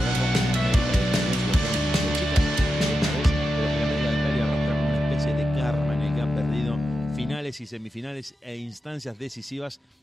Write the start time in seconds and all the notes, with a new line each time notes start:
Already playing: B1 B2 F#3 B3 F#4 F#5 F#6
0.00 D4
0.15 B1 B2 F#3 B3 D4 F#4, ride
0.35 B2 F#3 B3 D4 F#4, snare, ride
0.54 B2 F#3 B3 D4 F#4 E5 E6, ride
0.73 B1 B2 F#3 B3 D4 F#4 D5 D6, kick, ride
0.94 B1 B2 F#3 B3 D4 F#4, kick, ride
1.13 B2 F#3 B3 D4 F#4, snare, ride
1.33 B2 F#3 B3 D4 F#4, ride
1.53 D2 D3 F#3 A3 D4 F#4 D5 D6, kick, ride
1.63 snare
1.74 D2 D3 F#3 A3 D4 F#4, ride
1.94 D3 F#3 A3 D4 F#4, snare, ride
2.15 D3 F#3 A3 D4 F#4, ride
2.36 D2 D3 F#3 A3 D4 F#4, kick, ride
2.57 D2 D3 F#3 A3 D4 F#4, kick, ride
2.80 D3 F#3 A3 D4 F#4, snare
3.02 D3 F#3 A3 D4 F#4, snare
3.24 D2 D3 F#3 A3 D5 D6, kick, floor tom
3.28 D4 F#4